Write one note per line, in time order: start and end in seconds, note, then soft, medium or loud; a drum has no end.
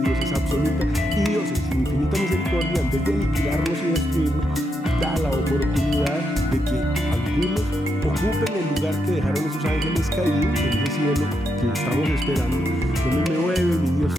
0.00 12.02 D3 medium
0.00 0.91 F3 medium
0.00 7.22 C4 medium
0.00 14.17 C4 medium
0.00 2.42 E5 loud
0.05 0.92 D4 medium
0.05 0.21 E4 medium
0.05 0.93 C5 loud
0.05 0.93 E5 medium
0.05 kick loud
0.05 shaker soft
0.21 0.35 F4 medium
0.21 claves medium
0.35 0.77 D2 medium
0.35 kick loud
0.35 open hi-hat medium
0.35 shaker medium
0.51 0.60 A4 loud
0.51 shaker soft
0.65 0.80 C4 medium
0.65 shaker soft
0.81 1.06 A1 medium
0.81 0.95 D4 loud
0.94 2.12 F3 medium
0.94 2.13 D4 medium
0.94 2.14 E5 medium
0.94 open hi-hat medium
0.94 udu loud
0.94 shaker medium
1.12 1.24 D2 medium
1.12 claves medium
1.12 shaker soft
1.25 1.41 E4 medium
1.25 finger snap medium
1.25 shaker soft
1.55 1.98 D2 medium
1.55 open hi-hat medium
1.55 udu loud
1.55 shaker medium
1.71 1.85 F4 medium
1.71 kick loud
1.71 shaker soft
1.85 2.01 A4 medium
1.85 shaker soft
2.03 2.14 D2 medium
2.15 2.42 F3 medium
2.15 2.42 D4 medium
2.15 2.43 E4 medium
2.15 2.43 C5 medium
2.15 open hi-hat loud
2.15 shaker medium
2.31 2.40 C4 medium
2.31 udu medium
2.31 shaker soft
2.44 3.32 F3 medium
2.44 2.61 C4 medium
2.44 3.32 D4 medium
2.44 7.22 D4 medium
2.44 3.34 C5 medium
2.44 3.33 E5 medium
2.44 kick loud
2.44 shaker soft
2.61 claves medium
2.75 3.17 D2 loud
2.75 kick loud
2.75 open hi-hat medium
2.75 shaker medium
2.92 shaker soft
3.06 3.21 D4 medium
3.06 shaker soft
3.22 3.47 A1 medium
3.22 3.50 E4 medium
3.34 4.82 F3 medium
3.34 4.82 D4 medium
3.34 4.83 A4 medium
3.34 4.83 E5 medium
3.34 kick medium
3.34 open hi-hat medium
3.34 udu loud
3.34 shaker medium
3.52 3.64 D2 loud
3.52 3.65 F4 medium
3.52 shaker soft
3.66 3.81 A4 medium
3.66 finger snap medium
3.66 shaker soft
3.96 4.38 D2 medium
3.96 4.55 C4 medium
3.96 open hi-hat medium
3.96 claves medium
3.96 shaker medium
4.12 shaker medium
4.26 shaker soft
4.42 4.54 D2 medium
4.56 4.71 D4 medium
4.56 open hi-hat medium
4.56 shaker medium
4.72 shaker soft
4.84 5.72 F3 medium
4.84 5.72 D4 medium
4.84 5.01 E4 medium
4.84 5.74 C5 loud
4.84 5.73 E5 medium
4.84 kick loud
4.84 shaker soft
5.02 5.16 F4 medium
5.02 claves medium
5.16 5.58 D2 loud
5.16 kick loud
5.16 open hi-hat medium
5.16 shaker medium
5.32 5.40 A4 loud
5.32 shaker soft
5.46 5.61 C4 medium
5.46 shaker soft
5.62 5.86 A1 medium
5.62 5.76 D4 medium
5.74 6.92 F3 medium
5.74 6.93 D4 medium
5.74 kick medium
5.74 open hi-hat medium
5.74 udu loud
5.74 shaker medium
5.79 6.94 E5 medium
5.92 6.04 D2 medium
5.92 claves medium
5.92 shaker soft
6.06 6.21 E4 medium
6.06 finger snap medium
6.06 shaker soft
6.36 6.78 A1 medium
6.36 6.52 C4 medium
6.36 open hi-hat medium
6.36 udu loud
6.36 shaker medium
6.52 6.65 D4 medium
6.52 kick loud
6.52 shaker medium
6.66 6.81 D5 medium
6.66 shaker soft
6.82 7.22 D2 medium
6.95 7.22 F3 medium
6.95 7.23 D4 medium
6.95 7.23 E4 medium
6.95 7.11 F4 loud
6.95 7.23 D5 medium
6.95 open hi-hat medium
6.95 shaker medium
7.13 udu loud
7.13 shaker soft
7.24 8.12 G3 medium
7.24 12.02 G3 medium
7.24 12.02 A#3 medium
7.24 8.12 D4 medium
7.24 7.41 D4 medium
7.24 12.02 F4 medium
7.24 8.13 F4 medium
7.24 kick loud
7.24 shaker soft
7.28 8.14 A#4 medium
7.43 claves medium
7.56 7.98 G2 medium
7.56 kick loud
7.56 open hi-hat medium
7.56 shaker medium
7.72 7.86 A#4 medium
7.72 shaker soft
7.86 8.01 F4 medium
7.86 shaker soft
8.02 8.27 D2 medium
8.02 8.31 G4 medium
8.14 9.62 G3 medium
8.14 9.62 D4 medium
8.14 9.63 F4 medium
8.14 kick medium
8.14 open hi-hat medium
8.14 udu medium
8.14 shaker medium
8.18 9.64 A5 medium
8.32 8.44 G2 medium
8.32 8.46 A#4 medium
8.32 shaker soft
8.46 8.61 D5 medium
8.46 finger snap medium
8.46 shaker soft
8.76 9.18 G2 medium
8.76 9.35 D4 medium
8.76 open hi-hat medium
8.76 claves medium
8.76 shaker medium
8.92 shaker soft
9.07 shaker soft
9.23 9.34 G2 medium
9.36 9.51 F4 medium
9.36 open hi-hat medium
9.36 shaker medium
9.52 shaker soft
9.64 10.52 G3 medium
9.64 10.52 D4 medium
9.64 10.53 F4 medium
9.64 9.81 G4 medium
9.64 10.54 A#4 loud
9.64 kick loud
9.64 shaker soft
9.82 9.95 A#4 medium
9.82 claves medium
9.96 10.38 G2 loud
9.96 kick loud
9.96 open hi-hat medium
9.96 shaker medium
10.12 10.20 D5 loud
10.12 shaker soft
10.26 10.40 D4 medium
10.26 shaker soft
10.42 10.67 D2 medium
10.42 10.55 F4 loud
10.54 11.72 G3 medium
10.54 11.73 D4 medium
10.54 11.74 F4 medium
10.54 11.74 D5 medium
10.54 open hi-hat medium
10.54 udu medium
10.54 shaker medium
10.72 10.84 G2 loud
10.72 claves medium
10.72 shaker soft
10.86 11.01 G4 medium
10.86 finger snap medium
10.86 shaker soft
11.16 11.58 G2 medium
11.16 open hi-hat medium
11.16 udu medium
11.16 shaker medium
11.31 11.45 A#4 medium
11.31 kick loud
11.31 shaker soft
11.46 11.61 D5 medium
11.46 shaker soft
11.62 11.74 G2 medium
11.75 12.02 G3 medium
11.75 12.02 D4 medium
11.75 12.03 F4 medium
11.75 12.03 A#4 medium
11.75 open hi-hat loud
11.75 shaker medium
11.92 12.00 D4 medium
11.92 udu medium
11.92 shaker soft
12.03 14.17 C3 medium
12.03 12.91 F3 medium
12.03 14.17 F3 medium
12.03 14.17 A3 medium
12.03 12.92 C4 medium
12.03 12.21 C4 medium
12.03 12.93 E4 medium
12.03 kick loud
12.03 shaker soft
12.07 12.93 A4 medium
12.22 claves medium
12.36 12.78 F2 loud
12.36 kick loud
12.36 open hi-hat loud
12.36 shaker medium
12.52 12.65 A4 medium
12.52 shaker soft
12.66 12.81 E4 medium
12.66 shaker soft
12.82 13.07 C2 loud
12.82 13.10 F4 medium
12.94 14.17 F3 medium
12.94 14.17 C4 medium
12.94 14.17 G4 medium
12.94 14.17 E5 medium
12.94 kick medium
12.94 open hi-hat loud
12.94 udu medium
12.94 shaker medium
13.12 13.24 F2 medium
13.12 13.25 A4 medium
13.12 shaker soft
13.26 13.41 C5 medium
13.26 finger snap medium
13.26 shaker soft
13.56 13.98 F2 medium
13.56 14.15 C4 medium
13.56 open hi-hat medium
13.56 claves medium
13.56 shaker medium
13.72 shaker soft
13.86 shaker soft
14.03 14.14 F2 medium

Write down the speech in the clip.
Dios es absoluta, y Dios en su infinita misericordia, en vez de aniquilarnos y destruirnos, da la oportunidad de que algunos ocupen el lugar que dejaron esos ángeles caídos, en ese cielo que estamos esperando. No me mueve, mi Dios,